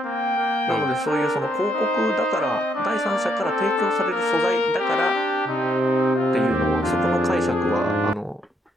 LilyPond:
<<
  \new Staff \with { instrumentName = "Trumpet" } { \time 4/4 \key c \minor \tempo 4 = 88 g''4. bes'8 c''4. ees''8 | d''4 a'4 bes'4 g'4 | ees'8 ees'8 f'8 g'8 f'8 aes'8 aes'8 f'8 | }
  \new Staff \with { instrumentName = "Trumpet" } { \time 4/4 \key c \minor bes8 bes8 c'8 d'8 c'8 ees'8 ees'8 c'8 | d'8 bes8 c'8 d'8 bes8 r8 c'8 d'8 | c'4 c'4 d'4 d'4 | }
  \new Staff \with { instrumentName = "Bass trombone" } { \clef bass \time 4/4 \key c \minor r1 | r1 | c4. ees,8 f,4. aes,8 | }
>>